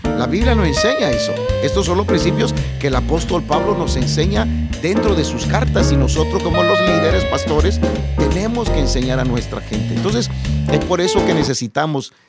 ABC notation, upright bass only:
X:1
M:4/4
L:1/8
Q:"Swing" 1/4=167
K:Eblyd
V:1 name="Upright bass" clef=bass
E,,2 D,,2 F,,2 A,,2 | G,,2 F,,2 D,,2 C,,2 | B,,,2 A,,,2 G,,,2 D,,2 | E,,2 F,,2 E,,2 D,,2 |
_D,,2 E,,2 _A,,2 G,,2 | F,,2 E,,2 _D,,2 _A,,,2 | F,,,2 G,,,2 _A,,,2 B,,,2 | C,,2 D,,2 =E,,2 G,, z |]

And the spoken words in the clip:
La Biblia no enseña eso. Estos son los principios que el apóstol Pablo nos enseña dentro de sus cartas y nosotros como los líderes, pastores, tenemos que enseñar a nuestra gente. Entonces, es por eso que necesitamos,